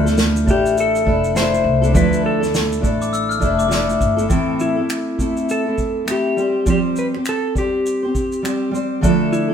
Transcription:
Already playing: upright bass D2
0.06 steel-string acoustic guitar A3 D4 E4 A4, snare, shaker
0.18 snare, shaker
0.36 shaker
0.46 upright bass A1, steel-string acoustic guitar A3 D4 E4 A4, kick, shaker
0.51 electric slide guitar G4
0.66 shaker
0.78 electric slide guitar A4, shaker
0.95 shaker
1.05 upright bass F1, steel-string acoustic guitar A3 D4 E4 A4, kick
1.24 shaker
1.35 steel-string acoustic guitar A3 D4 E4 A4, electric slide guitar C5, snare, shaker
1.54 shaker
1.64 upright bass C2
1.82 steel-string acoustic guitar A3 D4 E4 A4, shaker
1.93 upright bass D2, steel-string acoustic guitar D3 F3 A3 D4 E4 A4, electric slide guitar B4, kick, shaker
2.13 shaker
2.26 electric slide guitar A4
2.40 steel-string acoustic guitar A3 D4 E4 A4, snare, shaker
2.54 snare, shaker
2.72 shaker
2.81 upright bass A1, steel-string acoustic guitar A3 D4 E4 A4, kick, shaker
3.02 glockenspiel D6, shaker
3.13 glockenspiel E6, shaker
3.29 glockenspiel F6, shaker
3.39 upright bass F1, steel-string acoustic guitar A3 D4 E4 A4, kick, shaker
3.59 glockenspiel D6, shaker
3.68 steel-string acoustic guitar A3 D4 E4 A4, snare, shaker
3.89 shaker
4.01 upright bass G1, kick, shaker
4.17 steel-string acoustic guitar A3 D4 E4 A4, shaker
4.29 steel-string acoustic guitar A2 E3 A3 C4 E4 A4, kick, shaker
4.60 electric slide guitar E4, shaker
4.76 steel-string acoustic guitar A3 C4 E4 A4
4.89 finger snap, shaker
5.18 steel-string acoustic guitar A3 C4 E4 A4, kick, shaker
5.37 shaker
5.49 electric slide guitar A4, shaker
5.65 steel-string acoustic guitar A3 C4 E4 A4
5.78 kick, shaker
6.05 steel-string acoustic guitar A3 C4 E4, finger snap, shaker
6.09 electric slide guitar G4, steel-string acoustic guitar A4
6.37 steel-string acoustic guitar G3 C4 G4 C5, shaker
6.66 steel-string acoustic guitar F3 G3 C4 G4 C5, kick, shaker
6.70 electric slide guitar G4
6.96 electric slide guitar B4, shaker
7.14 steel-string acoustic guitar C4 G4 C5, finger snap
7.25 electric slide guitar A4, finger snap, shaker
7.55 steel-string acoustic guitar G3 C4 G4 C5, electric slide guitar G4, kick, shaker
7.86 shaker
8.03 steel-string acoustic guitar C4 G4 C5
8.15 kick, shaker
8.32 shaker
8.43 steel-string acoustic guitar G3 C4 G4 C5, finger snap, shaker
8.71 steel-string acoustic guitar G3 C4 G4 C5, shaker
9.01 steel-string acoustic guitar D3 F3 A3 D4 E4 A4, kick, shaker
9.33 electric slide guitar E4, shaker
9.49 steel-string acoustic guitar A4

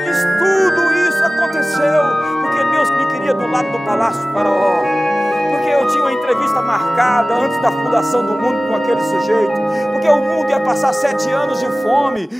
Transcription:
Already playing: bassoon D3, clarinet F4
0.06 french horn F3, oboe F5, flute G#6
0.32 french horn G#3
0.54 french horn A#2, bassoon D#3, clarinet D#4, oboe D#5, flute G6
0.80 french horn D#3
1.04 french horn G3
1.28 french horn A#3
1.50 french horn G3, oboe G5
1.74 french horn D#3, flute E6
1.97 french horn A#2, flute D#6
2.21 french horn D#3, flute C#6
2.44 french horn A#2, bassoon C#3, oboe A#5, flute D#6
2.69 french horn C#3
2.93 french horn D#3
3.16 french horn G3
3.39 french horn D#3, oboe C#5
3.64 french horn C#3
3.86 french horn A#2, oboe E5
4.12 french horn C#3
4.34 french horn G#2, bassoon B2, oboe D#5, flute G#5
4.59 french horn B2
4.84 french horn D#3, oboe C#5
5.08 french horn G#3
5.31 french horn D#3, oboe D#5
5.57 french horn B2
5.81 french horn G#2, flute D#6
6.05 french horn B2, flute B5
6.29 french horn G#2, bassoon C#3, clarinet E4, oboe E5, flute C#6
6.55 french horn C#3
6.80 french horn E3, flute A#5
7.06 french horn G#3
7.31 french horn A#2, bassoon D#3, clarinet C#4, oboe D#5
7.58 french horn C#3
7.85 french horn D#3, oboe E5
8.12 french horn G3
8.39 french horn G#2, bassoon G#2, oboe D#5, flute A#5
8.67 french horn B2
8.94 french horn D#3
9.22 french horn G#3
9.49 french horn D#3, clarinet G#3, flute G#5
9.78 french horn B2
10.05 french horn G#2
10.32 french horn B2
10.59 french horn D#3
10.86 french horn G#3
11.12 french horn D#3, clarinet D#4
11.40 french horn B2
11.66 french horn G#2, clarinet C#4
11.93 french horn B2

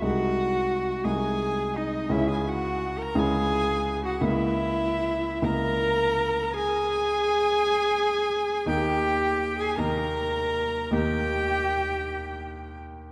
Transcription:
0.02 grand piano C2 G#3 D#4 G#4, cello F#4, violin F#5
1.04 grand piano C2 G#3 D#4 G#4, cello G#4, violin G#5
1.76 cello D#4, violin D#5
2.09 grand piano C#2 C#4 E4 G#4, cello E4, violin E5
2.27 cello G#4, violin G#5
2.47 cello F#4, violin F#5
2.98 cello A#4
3.02 violin A#5
3.15 grand piano C#2 C#4 E4 G#4, cello G#4, violin G#5
4.05 cello F#4, violin F#5
4.21 grand piano C#2 A#3 E4 A#4, cello E4, violin E5
5.42 grand piano C#2 A#3 E4 A#4, cello A#4, violin A#5
6.53 cello G#4, violin G#5
8.66 grand piano D#2 A#3 D#4 A#4, cello G4, violin G5
9.59 cello G#4, violin G#5
9.77 grand piano D#2 A#3 D#4 A#4, cello A#4, violin A#5
10.91 grand piano D#2 A#3 D#4 A#4, cello G4, violin G5

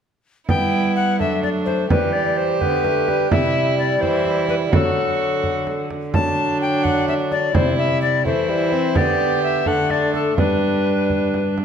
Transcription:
0.49 cello G3, bassoon B3, violin E4, recorder G5, frame drum
0.96 recorder F#5
1.19 cello F#3, bassoon A3, violin D4, recorder E5, frame drum
1.43 recorder D5, frame drum
1.65 recorder C5, frame drum
1.89 cello E3, bassoon G3, violin G4, recorder B4, frame drum
2.13 recorder D5
2.37 recorder C5
2.61 cello D3, bassoon B3, recorder B4, frame drum
2.85 bassoon A3, frame drum
3.08 bassoon G3, frame drum
3.31 cello C3, bassoon G3, violin E4, recorder E5, frame drum
3.79 recorder D5
4.01 cello E3, violin E4, recorder C5, frame drum
4.26 frame drum
4.49 recorder B4, frame drum
4.72 cello D3, bassoon F#3, violin F#4, recorder A4, frame drum
5.43 frame drum
5.67 frame drum
5.91 frame drum
6.14 bassoon F#3, violin D4, recorder A5, frame drum
6.61 recorder G5
6.84 recorder F#5, frame drum
7.08 recorder E5, frame drum
7.31 recorder D5, frame drum
7.55 cello C3, bassoon G3, violin E4, recorder C5, frame drum
7.78 recorder E5
8.02 recorder D5
8.26 cello E3, bassoon A3, violin E4, recorder C5, frame drum
8.49 bassoon G3, frame drum
8.72 bassoon C4, frame drum
8.95 cello D3, bassoon B3, violin G4, recorder D5, frame drum
9.43 recorder E5
9.66 cello D3, bassoon A3, violin D4, recorder F#5, frame drum
9.90 recorder D5, frame drum
10.14 recorder A4, frame drum
10.37 cello G2, bassoon G3, violin D4, recorder B4, frame drum
11.10 frame drum
11.34 frame drum
11.58 frame drum

